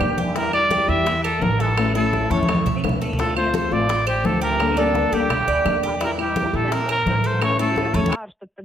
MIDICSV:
0, 0, Header, 1, 7, 480
1, 0, Start_track
1, 0, Tempo, 352734
1, 494, Time_signature, 4, 2, 24, 8
1, 11103, End_track
2, 0, Start_track
2, 0, Title_t, "Trumpet"
2, 0, Program_c, 0, 56
2, 0, Note_on_c, 0, 67, 99
2, 259, Note_off_c, 0, 67, 0
2, 498, Note_on_c, 0, 70, 96
2, 720, Note_off_c, 0, 70, 0
2, 730, Note_on_c, 0, 74, 107
2, 1209, Note_on_c, 0, 76, 120
2, 1229, Note_off_c, 0, 74, 0
2, 1675, Note_off_c, 0, 76, 0
2, 1683, Note_on_c, 0, 69, 94
2, 1936, Note_on_c, 0, 70, 98
2, 1956, Note_off_c, 0, 69, 0
2, 2180, Note_on_c, 0, 69, 100
2, 2201, Note_off_c, 0, 70, 0
2, 2651, Note_off_c, 0, 69, 0
2, 2659, Note_on_c, 0, 69, 94
2, 3142, Note_on_c, 0, 73, 97
2, 3162, Note_off_c, 0, 69, 0
2, 3730, Note_off_c, 0, 73, 0
2, 4345, Note_on_c, 0, 69, 97
2, 4565, Note_off_c, 0, 69, 0
2, 4586, Note_on_c, 0, 72, 99
2, 4805, Note_off_c, 0, 72, 0
2, 4844, Note_on_c, 0, 72, 98
2, 5074, Note_on_c, 0, 74, 113
2, 5095, Note_off_c, 0, 72, 0
2, 5546, Note_off_c, 0, 74, 0
2, 5558, Note_on_c, 0, 67, 94
2, 5795, Note_on_c, 0, 69, 97
2, 5815, Note_off_c, 0, 67, 0
2, 6016, Note_off_c, 0, 69, 0
2, 6024, Note_on_c, 0, 70, 103
2, 6513, Note_on_c, 0, 69, 92
2, 6534, Note_off_c, 0, 70, 0
2, 6997, Note_on_c, 0, 67, 103
2, 7017, Note_off_c, 0, 69, 0
2, 7946, Note_off_c, 0, 67, 0
2, 8210, Note_on_c, 0, 70, 97
2, 8310, Note_off_c, 0, 70, 0
2, 8440, Note_on_c, 0, 67, 88
2, 8923, Note_on_c, 0, 69, 91
2, 8943, Note_off_c, 0, 67, 0
2, 9155, Note_on_c, 0, 70, 90
2, 9175, Note_off_c, 0, 69, 0
2, 9384, Note_off_c, 0, 70, 0
2, 9398, Note_on_c, 0, 70, 94
2, 9886, Note_on_c, 0, 72, 91
2, 9906, Note_off_c, 0, 70, 0
2, 10106, Note_off_c, 0, 72, 0
2, 10114, Note_on_c, 0, 73, 99
2, 10327, Note_off_c, 0, 73, 0
2, 10343, Note_on_c, 0, 69, 91
2, 10818, Note_on_c, 0, 73, 95
2, 10839, Note_off_c, 0, 69, 0
2, 11103, Note_off_c, 0, 73, 0
2, 11103, End_track
3, 0, Start_track
3, 0, Title_t, "Cuban tres"
3, 0, Program_c, 1, 25
3, 0, Note_on_c, 1, 74, 76
3, 238, Note_off_c, 1, 74, 0
3, 242, Note_on_c, 1, 67, 74
3, 481, Note_off_c, 1, 67, 0
3, 487, Note_on_c, 1, 64, 82
3, 957, Note_off_c, 1, 64, 0
3, 967, Note_on_c, 1, 67, 72
3, 1437, Note_off_c, 1, 67, 0
3, 1447, Note_on_c, 1, 64, 77
3, 1684, Note_off_c, 1, 64, 0
3, 1694, Note_on_c, 1, 70, 70
3, 2161, Note_off_c, 1, 70, 0
3, 2178, Note_on_c, 1, 69, 73
3, 2643, Note_off_c, 1, 69, 0
3, 2655, Note_on_c, 1, 64, 83
3, 3122, Note_off_c, 1, 64, 0
3, 3140, Note_on_c, 1, 69, 78
3, 3604, Note_off_c, 1, 69, 0
3, 3624, Note_on_c, 1, 76, 73
3, 4086, Note_off_c, 1, 76, 0
3, 4103, Note_on_c, 1, 69, 76
3, 4333, Note_off_c, 1, 69, 0
3, 4338, Note_on_c, 1, 65, 80
3, 4804, Note_off_c, 1, 65, 0
3, 4823, Note_on_c, 1, 69, 71
3, 5286, Note_off_c, 1, 69, 0
3, 5296, Note_on_c, 1, 65, 81
3, 5530, Note_off_c, 1, 65, 0
3, 5534, Note_on_c, 1, 72, 77
3, 6001, Note_off_c, 1, 72, 0
3, 6006, Note_on_c, 1, 67, 82
3, 6477, Note_off_c, 1, 67, 0
3, 6488, Note_on_c, 1, 62, 82
3, 6958, Note_off_c, 1, 62, 0
3, 6975, Note_on_c, 1, 67, 76
3, 7441, Note_off_c, 1, 67, 0
3, 7453, Note_on_c, 1, 74, 78
3, 7920, Note_off_c, 1, 74, 0
3, 7937, Note_on_c, 1, 67, 80
3, 8169, Note_off_c, 1, 67, 0
3, 8172, Note_on_c, 1, 64, 81
3, 8639, Note_off_c, 1, 64, 0
3, 8654, Note_on_c, 1, 67, 66
3, 9120, Note_off_c, 1, 67, 0
3, 9142, Note_on_c, 1, 64, 80
3, 9371, Note_off_c, 1, 64, 0
3, 9373, Note_on_c, 1, 70, 73
3, 9839, Note_off_c, 1, 70, 0
3, 9851, Note_on_c, 1, 69, 74
3, 10317, Note_off_c, 1, 69, 0
3, 10332, Note_on_c, 1, 64, 82
3, 10797, Note_off_c, 1, 64, 0
3, 10808, Note_on_c, 1, 69, 74
3, 11103, Note_off_c, 1, 69, 0
3, 11103, End_track
4, 0, Start_track
4, 0, Title_t, "Nylon-string guitar"
4, 0, Program_c, 2, 24
4, 10, Note_on_c, 2, 55, 50
4, 19, Note_on_c, 2, 58, 54
4, 28, Note_on_c, 2, 62, 57
4, 34, Note_on_c, 2, 67, 57
4, 479, Note_off_c, 2, 55, 0
4, 484, Note_on_c, 2, 52, 70
4, 487, Note_off_c, 2, 58, 0
4, 492, Note_off_c, 2, 62, 0
4, 495, Note_off_c, 2, 67, 0
4, 496, Note_on_c, 2, 55, 78
4, 512, Note_on_c, 2, 64, 76
4, 704, Note_off_c, 2, 64, 0
4, 720, Note_off_c, 2, 52, 0
4, 720, Note_on_c, 2, 64, 66
4, 726, Note_off_c, 2, 55, 0
4, 744, Note_on_c, 2, 55, 59
4, 1185, Note_off_c, 2, 64, 0
4, 1201, Note_on_c, 2, 64, 76
4, 1210, Note_off_c, 2, 55, 0
4, 1229, Note_on_c, 2, 55, 59
4, 1439, Note_off_c, 2, 64, 0
4, 1447, Note_off_c, 2, 55, 0
4, 1931, Note_on_c, 2, 52, 52
4, 1947, Note_on_c, 2, 55, 59
4, 1956, Note_on_c, 2, 64, 59
4, 2395, Note_off_c, 2, 52, 0
4, 2412, Note_off_c, 2, 55, 0
4, 2412, Note_on_c, 2, 52, 70
4, 2417, Note_off_c, 2, 64, 0
4, 2419, Note_on_c, 2, 57, 73
4, 2429, Note_on_c, 2, 61, 76
4, 2435, Note_on_c, 2, 64, 73
4, 2639, Note_off_c, 2, 64, 0
4, 2645, Note_off_c, 2, 52, 0
4, 2648, Note_off_c, 2, 57, 0
4, 2653, Note_off_c, 2, 61, 0
4, 2656, Note_on_c, 2, 64, 68
4, 2671, Note_on_c, 2, 61, 70
4, 2682, Note_on_c, 2, 57, 51
4, 3115, Note_off_c, 2, 64, 0
4, 3131, Note_on_c, 2, 64, 72
4, 3134, Note_off_c, 2, 61, 0
4, 3140, Note_off_c, 2, 57, 0
4, 3149, Note_on_c, 2, 61, 63
4, 3158, Note_on_c, 2, 57, 52
4, 3365, Note_off_c, 2, 64, 0
4, 3370, Note_off_c, 2, 57, 0
4, 3373, Note_off_c, 2, 61, 0
4, 3855, Note_on_c, 2, 52, 57
4, 3864, Note_on_c, 2, 57, 49
4, 3872, Note_on_c, 2, 61, 52
4, 3880, Note_on_c, 2, 64, 58
4, 4325, Note_off_c, 2, 52, 0
4, 4326, Note_off_c, 2, 57, 0
4, 4331, Note_on_c, 2, 50, 64
4, 4335, Note_off_c, 2, 61, 0
4, 4339, Note_off_c, 2, 64, 0
4, 4342, Note_on_c, 2, 57, 75
4, 4352, Note_on_c, 2, 60, 74
4, 4354, Note_on_c, 2, 65, 73
4, 4560, Note_off_c, 2, 65, 0
4, 4565, Note_off_c, 2, 50, 0
4, 4571, Note_off_c, 2, 57, 0
4, 4575, Note_off_c, 2, 60, 0
4, 4576, Note_on_c, 2, 65, 73
4, 4592, Note_on_c, 2, 60, 64
4, 4601, Note_on_c, 2, 57, 60
4, 5037, Note_off_c, 2, 65, 0
4, 5054, Note_on_c, 2, 65, 68
4, 5055, Note_off_c, 2, 60, 0
4, 5060, Note_off_c, 2, 57, 0
4, 5070, Note_on_c, 2, 60, 61
4, 5081, Note_on_c, 2, 57, 53
4, 5286, Note_off_c, 2, 65, 0
4, 5288, Note_off_c, 2, 60, 0
4, 5291, Note_off_c, 2, 57, 0
4, 5770, Note_on_c, 2, 50, 56
4, 5780, Note_on_c, 2, 57, 54
4, 5788, Note_on_c, 2, 60, 59
4, 5794, Note_on_c, 2, 65, 53
4, 6237, Note_off_c, 2, 50, 0
4, 6249, Note_off_c, 2, 57, 0
4, 6253, Note_off_c, 2, 60, 0
4, 6253, Note_on_c, 2, 50, 70
4, 6256, Note_off_c, 2, 65, 0
4, 6264, Note_on_c, 2, 55, 66
4, 6268, Note_on_c, 2, 58, 82
4, 6271, Note_on_c, 2, 62, 81
4, 6279, Note_on_c, 2, 69, 83
4, 6481, Note_off_c, 2, 69, 0
4, 6486, Note_off_c, 2, 50, 0
4, 6490, Note_off_c, 2, 62, 0
4, 6491, Note_off_c, 2, 55, 0
4, 6493, Note_off_c, 2, 58, 0
4, 6497, Note_on_c, 2, 69, 66
4, 6506, Note_on_c, 2, 62, 62
4, 6513, Note_on_c, 2, 58, 63
4, 6521, Note_on_c, 2, 55, 60
4, 6960, Note_off_c, 2, 69, 0
4, 6972, Note_off_c, 2, 62, 0
4, 6976, Note_off_c, 2, 58, 0
4, 6977, Note_on_c, 2, 69, 68
4, 6979, Note_off_c, 2, 55, 0
4, 6990, Note_on_c, 2, 62, 68
4, 6993, Note_on_c, 2, 58, 64
4, 7006, Note_on_c, 2, 55, 59
4, 7207, Note_off_c, 2, 69, 0
4, 7209, Note_off_c, 2, 55, 0
4, 7214, Note_off_c, 2, 62, 0
4, 7215, Note_off_c, 2, 58, 0
4, 7693, Note_on_c, 2, 55, 51
4, 7705, Note_on_c, 2, 58, 55
4, 7711, Note_on_c, 2, 62, 58
4, 7716, Note_on_c, 2, 69, 55
4, 8165, Note_off_c, 2, 55, 0
4, 8171, Note_off_c, 2, 58, 0
4, 8174, Note_off_c, 2, 62, 0
4, 8176, Note_off_c, 2, 69, 0
4, 8176, Note_on_c, 2, 52, 69
4, 8188, Note_on_c, 2, 55, 74
4, 8201, Note_on_c, 2, 64, 83
4, 8397, Note_off_c, 2, 64, 0
4, 8406, Note_off_c, 2, 52, 0
4, 8412, Note_off_c, 2, 55, 0
4, 8413, Note_on_c, 2, 64, 74
4, 8439, Note_on_c, 2, 55, 58
4, 8869, Note_off_c, 2, 64, 0
4, 8885, Note_on_c, 2, 64, 69
4, 8893, Note_off_c, 2, 55, 0
4, 8909, Note_on_c, 2, 55, 62
4, 9119, Note_off_c, 2, 55, 0
4, 9120, Note_off_c, 2, 64, 0
4, 9604, Note_on_c, 2, 52, 55
4, 9618, Note_on_c, 2, 55, 57
4, 9630, Note_on_c, 2, 64, 57
4, 10068, Note_off_c, 2, 52, 0
4, 10084, Note_off_c, 2, 55, 0
4, 10084, Note_on_c, 2, 52, 76
4, 10087, Note_off_c, 2, 64, 0
4, 10090, Note_on_c, 2, 57, 74
4, 10099, Note_on_c, 2, 61, 71
4, 10103, Note_on_c, 2, 64, 78
4, 10311, Note_off_c, 2, 64, 0
4, 10319, Note_off_c, 2, 52, 0
4, 10322, Note_off_c, 2, 57, 0
4, 10323, Note_off_c, 2, 61, 0
4, 10327, Note_on_c, 2, 64, 76
4, 10339, Note_on_c, 2, 61, 67
4, 10349, Note_on_c, 2, 57, 55
4, 10789, Note_off_c, 2, 64, 0
4, 10806, Note_off_c, 2, 61, 0
4, 10806, Note_on_c, 2, 64, 69
4, 10811, Note_off_c, 2, 57, 0
4, 10821, Note_on_c, 2, 61, 59
4, 10833, Note_on_c, 2, 57, 55
4, 11035, Note_off_c, 2, 57, 0
4, 11037, Note_off_c, 2, 61, 0
4, 11039, Note_off_c, 2, 64, 0
4, 11103, End_track
5, 0, Start_track
5, 0, Title_t, "Upright bass"
5, 0, Program_c, 3, 32
5, 0, Note_on_c, 3, 40, 81
5, 1129, Note_off_c, 3, 40, 0
5, 1202, Note_on_c, 3, 40, 96
5, 1878, Note_off_c, 3, 40, 0
5, 1922, Note_on_c, 3, 33, 90
5, 3051, Note_off_c, 3, 33, 0
5, 3131, Note_on_c, 3, 40, 98
5, 3581, Note_off_c, 3, 40, 0
5, 3616, Note_on_c, 3, 40, 68
5, 3840, Note_off_c, 3, 40, 0
5, 3858, Note_on_c, 3, 38, 82
5, 4979, Note_off_c, 3, 38, 0
5, 5053, Note_on_c, 3, 33, 89
5, 5725, Note_off_c, 3, 33, 0
5, 5768, Note_on_c, 3, 38, 86
5, 6894, Note_off_c, 3, 38, 0
5, 6966, Note_on_c, 3, 38, 93
5, 7417, Note_off_c, 3, 38, 0
5, 7448, Note_on_c, 3, 38, 68
5, 7675, Note_off_c, 3, 38, 0
5, 7693, Note_on_c, 3, 40, 88
5, 8815, Note_off_c, 3, 40, 0
5, 8893, Note_on_c, 3, 46, 97
5, 9563, Note_off_c, 3, 46, 0
5, 9606, Note_on_c, 3, 45, 87
5, 10730, Note_off_c, 3, 45, 0
5, 10804, Note_on_c, 3, 40, 99
5, 11103, Note_off_c, 3, 40, 0
5, 11103, End_track
6, 0, Start_track
6, 0, Title_t, "Muted nylon-string guitar strokes"
6, 1454, Note_on_c, 9, 29, 59
6, 1590, Note_off_c, 9, 29, 0
6, 3381, Note_on_c, 9, 29, 54
6, 3517, Note_off_c, 9, 29, 0
6, 5299, Note_on_c, 9, 29, 59
6, 5435, Note_off_c, 9, 29, 0
6, 7223, Note_on_c, 9, 29, 59
6, 7359, Note_off_c, 9, 29, 0
6, 9133, Note_on_c, 9, 29, 55
6, 9269, Note_off_c, 9, 29, 0
6, 11042, Note_on_c, 9, 29, 56
6, 11103, Note_off_c, 9, 29, 0
6, 11103, End_track
7, 0, Start_track
7, 0, Title_t, "Drums"
7, 7, Note_on_c, 9, 63, 36
7, 8, Note_on_c, 9, 60, 35
7, 8, Note_on_c, 9, 61, 83
7, 8, Note_on_c, 9, 75, 68
7, 143, Note_off_c, 9, 63, 0
7, 144, Note_off_c, 9, 60, 0
7, 144, Note_off_c, 9, 61, 0
7, 145, Note_off_c, 9, 75, 0
7, 242, Note_on_c, 9, 63, 79
7, 251, Note_on_c, 9, 60, 33
7, 378, Note_off_c, 9, 63, 0
7, 387, Note_off_c, 9, 60, 0
7, 486, Note_on_c, 9, 60, 67
7, 487, Note_on_c, 9, 63, 32
7, 622, Note_off_c, 9, 60, 0
7, 623, Note_off_c, 9, 63, 0
7, 720, Note_on_c, 9, 63, 32
7, 726, Note_on_c, 9, 75, 66
7, 856, Note_off_c, 9, 63, 0
7, 862, Note_off_c, 9, 75, 0
7, 960, Note_on_c, 9, 63, 93
7, 968, Note_on_c, 9, 60, 59
7, 1097, Note_off_c, 9, 63, 0
7, 1104, Note_off_c, 9, 60, 0
7, 1212, Note_on_c, 9, 63, 32
7, 1213, Note_on_c, 9, 60, 35
7, 1348, Note_off_c, 9, 63, 0
7, 1349, Note_off_c, 9, 60, 0
7, 1444, Note_on_c, 9, 63, 34
7, 1454, Note_on_c, 9, 60, 72
7, 1580, Note_off_c, 9, 63, 0
7, 1591, Note_off_c, 9, 60, 0
7, 1686, Note_on_c, 9, 63, 36
7, 1691, Note_on_c, 9, 75, 64
7, 1697, Note_on_c, 9, 60, 35
7, 1823, Note_off_c, 9, 63, 0
7, 1827, Note_off_c, 9, 75, 0
7, 1833, Note_off_c, 9, 60, 0
7, 1929, Note_on_c, 9, 63, 88
7, 1936, Note_on_c, 9, 60, 33
7, 1936, Note_on_c, 9, 61, 80
7, 2066, Note_off_c, 9, 63, 0
7, 2072, Note_off_c, 9, 60, 0
7, 2072, Note_off_c, 9, 61, 0
7, 2174, Note_on_c, 9, 63, 36
7, 2179, Note_on_c, 9, 60, 34
7, 2310, Note_off_c, 9, 63, 0
7, 2315, Note_off_c, 9, 60, 0
7, 2415, Note_on_c, 9, 60, 71
7, 2416, Note_on_c, 9, 75, 70
7, 2417, Note_on_c, 9, 63, 32
7, 2551, Note_off_c, 9, 60, 0
7, 2552, Note_off_c, 9, 75, 0
7, 2553, Note_off_c, 9, 63, 0
7, 2659, Note_on_c, 9, 63, 32
7, 2795, Note_off_c, 9, 63, 0
7, 2897, Note_on_c, 9, 63, 58
7, 2902, Note_on_c, 9, 60, 60
7, 3033, Note_off_c, 9, 63, 0
7, 3038, Note_off_c, 9, 60, 0
7, 3140, Note_on_c, 9, 63, 84
7, 3147, Note_on_c, 9, 60, 36
7, 3276, Note_off_c, 9, 63, 0
7, 3283, Note_off_c, 9, 60, 0
7, 3303, Note_on_c, 9, 63, 89
7, 3382, Note_on_c, 9, 75, 67
7, 3387, Note_on_c, 9, 60, 72
7, 3439, Note_off_c, 9, 63, 0
7, 3467, Note_on_c, 9, 63, 69
7, 3518, Note_off_c, 9, 75, 0
7, 3523, Note_off_c, 9, 60, 0
7, 3603, Note_off_c, 9, 63, 0
7, 3618, Note_on_c, 9, 64, 97
7, 3634, Note_on_c, 9, 60, 34
7, 3754, Note_off_c, 9, 64, 0
7, 3770, Note_off_c, 9, 60, 0
7, 3862, Note_on_c, 9, 75, 63
7, 3871, Note_on_c, 9, 60, 32
7, 3871, Note_on_c, 9, 61, 80
7, 3936, Note_on_c, 9, 64, 85
7, 3998, Note_off_c, 9, 75, 0
7, 4007, Note_off_c, 9, 60, 0
7, 4007, Note_off_c, 9, 61, 0
7, 4072, Note_off_c, 9, 64, 0
7, 4108, Note_on_c, 9, 60, 30
7, 4244, Note_off_c, 9, 60, 0
7, 4263, Note_on_c, 9, 64, 84
7, 4340, Note_on_c, 9, 63, 32
7, 4350, Note_on_c, 9, 60, 67
7, 4399, Note_off_c, 9, 64, 0
7, 4476, Note_off_c, 9, 63, 0
7, 4486, Note_off_c, 9, 60, 0
7, 4580, Note_on_c, 9, 75, 68
7, 4583, Note_on_c, 9, 63, 33
7, 4716, Note_off_c, 9, 75, 0
7, 4719, Note_off_c, 9, 63, 0
7, 4814, Note_on_c, 9, 63, 92
7, 4828, Note_on_c, 9, 60, 59
7, 4950, Note_off_c, 9, 63, 0
7, 4964, Note_off_c, 9, 60, 0
7, 5058, Note_on_c, 9, 63, 32
7, 5067, Note_on_c, 9, 60, 35
7, 5194, Note_off_c, 9, 63, 0
7, 5203, Note_off_c, 9, 60, 0
7, 5299, Note_on_c, 9, 63, 37
7, 5306, Note_on_c, 9, 60, 75
7, 5435, Note_off_c, 9, 63, 0
7, 5442, Note_off_c, 9, 60, 0
7, 5536, Note_on_c, 9, 63, 36
7, 5540, Note_on_c, 9, 75, 67
7, 5546, Note_on_c, 9, 60, 35
7, 5672, Note_off_c, 9, 63, 0
7, 5676, Note_off_c, 9, 75, 0
7, 5682, Note_off_c, 9, 60, 0
7, 5778, Note_on_c, 9, 63, 84
7, 5782, Note_on_c, 9, 60, 31
7, 5782, Note_on_c, 9, 61, 84
7, 5914, Note_off_c, 9, 63, 0
7, 5918, Note_off_c, 9, 60, 0
7, 5918, Note_off_c, 9, 61, 0
7, 6013, Note_on_c, 9, 63, 36
7, 6019, Note_on_c, 9, 60, 33
7, 6149, Note_off_c, 9, 63, 0
7, 6156, Note_off_c, 9, 60, 0
7, 6252, Note_on_c, 9, 63, 32
7, 6257, Note_on_c, 9, 75, 67
7, 6264, Note_on_c, 9, 60, 65
7, 6388, Note_off_c, 9, 63, 0
7, 6394, Note_off_c, 9, 75, 0
7, 6400, Note_off_c, 9, 60, 0
7, 6495, Note_on_c, 9, 63, 34
7, 6631, Note_off_c, 9, 63, 0
7, 6732, Note_on_c, 9, 63, 58
7, 6740, Note_on_c, 9, 60, 60
7, 6868, Note_off_c, 9, 63, 0
7, 6876, Note_off_c, 9, 60, 0
7, 6975, Note_on_c, 9, 63, 33
7, 6983, Note_on_c, 9, 60, 35
7, 7111, Note_off_c, 9, 63, 0
7, 7120, Note_off_c, 9, 60, 0
7, 7215, Note_on_c, 9, 75, 69
7, 7216, Note_on_c, 9, 60, 76
7, 7216, Note_on_c, 9, 63, 36
7, 7216, Note_on_c, 9, 64, 83
7, 7352, Note_off_c, 9, 60, 0
7, 7352, Note_off_c, 9, 75, 0
7, 7353, Note_off_c, 9, 63, 0
7, 7353, Note_off_c, 9, 64, 0
7, 7451, Note_on_c, 9, 63, 33
7, 7462, Note_on_c, 9, 60, 34
7, 7587, Note_off_c, 9, 63, 0
7, 7598, Note_off_c, 9, 60, 0
7, 7696, Note_on_c, 9, 63, 33
7, 7697, Note_on_c, 9, 60, 35
7, 7697, Note_on_c, 9, 61, 80
7, 7698, Note_on_c, 9, 75, 64
7, 7832, Note_off_c, 9, 63, 0
7, 7833, Note_off_c, 9, 60, 0
7, 7833, Note_off_c, 9, 61, 0
7, 7835, Note_off_c, 9, 75, 0
7, 7939, Note_on_c, 9, 60, 31
7, 8075, Note_off_c, 9, 60, 0
7, 8178, Note_on_c, 9, 60, 71
7, 8179, Note_on_c, 9, 63, 32
7, 8314, Note_off_c, 9, 60, 0
7, 8315, Note_off_c, 9, 63, 0
7, 8414, Note_on_c, 9, 63, 34
7, 8422, Note_on_c, 9, 75, 70
7, 8550, Note_off_c, 9, 63, 0
7, 8558, Note_off_c, 9, 75, 0
7, 8655, Note_on_c, 9, 63, 93
7, 8663, Note_on_c, 9, 60, 58
7, 8791, Note_off_c, 9, 63, 0
7, 8799, Note_off_c, 9, 60, 0
7, 8898, Note_on_c, 9, 63, 34
7, 8900, Note_on_c, 9, 60, 33
7, 9034, Note_off_c, 9, 63, 0
7, 9036, Note_off_c, 9, 60, 0
7, 9140, Note_on_c, 9, 63, 35
7, 9144, Note_on_c, 9, 60, 69
7, 9276, Note_off_c, 9, 63, 0
7, 9280, Note_off_c, 9, 60, 0
7, 9374, Note_on_c, 9, 63, 38
7, 9377, Note_on_c, 9, 75, 68
7, 9384, Note_on_c, 9, 60, 37
7, 9510, Note_off_c, 9, 63, 0
7, 9513, Note_off_c, 9, 75, 0
7, 9521, Note_off_c, 9, 60, 0
7, 9613, Note_on_c, 9, 63, 82
7, 9618, Note_on_c, 9, 60, 35
7, 9618, Note_on_c, 9, 61, 76
7, 9750, Note_off_c, 9, 63, 0
7, 9754, Note_off_c, 9, 60, 0
7, 9754, Note_off_c, 9, 61, 0
7, 9856, Note_on_c, 9, 63, 34
7, 9857, Note_on_c, 9, 60, 31
7, 9992, Note_off_c, 9, 63, 0
7, 9993, Note_off_c, 9, 60, 0
7, 10091, Note_on_c, 9, 75, 72
7, 10097, Note_on_c, 9, 63, 31
7, 10100, Note_on_c, 9, 60, 68
7, 10227, Note_off_c, 9, 75, 0
7, 10233, Note_off_c, 9, 63, 0
7, 10236, Note_off_c, 9, 60, 0
7, 10332, Note_on_c, 9, 63, 32
7, 10468, Note_off_c, 9, 63, 0
7, 10562, Note_on_c, 9, 63, 59
7, 10583, Note_on_c, 9, 60, 59
7, 10698, Note_off_c, 9, 63, 0
7, 10719, Note_off_c, 9, 60, 0
7, 10803, Note_on_c, 9, 63, 97
7, 10819, Note_on_c, 9, 60, 35
7, 10939, Note_off_c, 9, 63, 0
7, 10955, Note_off_c, 9, 60, 0
7, 10968, Note_on_c, 9, 63, 99
7, 11051, Note_on_c, 9, 75, 68
7, 11058, Note_on_c, 9, 60, 75
7, 11103, Note_off_c, 9, 60, 0
7, 11103, Note_off_c, 9, 63, 0
7, 11103, Note_off_c, 9, 75, 0
7, 11103, End_track
0, 0, End_of_file